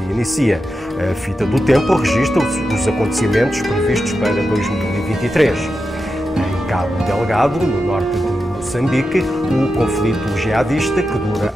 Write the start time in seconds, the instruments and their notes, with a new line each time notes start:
Already playing: nylon-string guitar A#3, mandolin G4
0.15 nylon-string guitar D#3
0.47 nylon-string guitar A#3
0.78 nylon-string guitar D#3
1.10 nylon-string guitar A#3
1.41 nylon-string guitar G#2, twelve-string acoustic guitar B3
1.75 nylon-string guitar D#3, mandolin D#5
2.06 nylon-string guitar G#3, mandolin C#5
2.37 nylon-string guitar D#3, mandolin B4
2.69 nylon-string guitar B3, mandolin A#4
3.00 nylon-string guitar D#3
3.17 mandolin G#4
3.31 nylon-string guitar G#3, mandolin G4
3.60 nylon-string guitar D#3, mandolin G#4
3.91 nylon-string guitar G2, twelve-string acoustic guitar A#3
3.96 mandolin A#4
4.22 nylon-string guitar D#3, mandolin B4
4.53 nylon-string guitar G3, mandolin C#5
4.84 nylon-string guitar D#3
5.13 nylon-string guitar A#3, twelve-string acoustic guitar D#4
5.45 nylon-string guitar D#3, twelve-string acoustic guitar D#4
5.76 nylon-string guitar G3
6.06 nylon-string guitar D#3
6.36 nylon-string guitar A#2, twelve-string acoustic guitar D4
6.68 nylon-string guitar F3
6.85 twelve-string acoustic guitar C4
6.98 nylon-string guitar A#3, twelve-string acoustic guitar F4
7.29 nylon-string guitar F3
7.60 nylon-string guitar D4, twelve-string acoustic guitar F4
7.92 nylon-string guitar F3
8.23 nylon-string guitar A#3
8.53 nylon-string guitar F3
8.84 nylon-string guitar D#3, twelve-string acoustic guitar D#4
9.16 nylon-string guitar A#3
9.44 nylon-string guitar G#3, twelve-string acoustic guitar F#4
9.50 twelve-string acoustic guitar G4
9.79 nylon-string guitar A#3, twelve-string acoustic guitar G#4
10.11 nylon-string guitar D#3, twelve-string acoustic guitar D#4
10.44 nylon-string guitar A#3
10.78 nylon-string guitar D#4, twelve-string acoustic guitar G4
11.10 nylon-string guitar A#3
11.42 nylon-string guitar G#2, twelve-string acoustic guitar G#4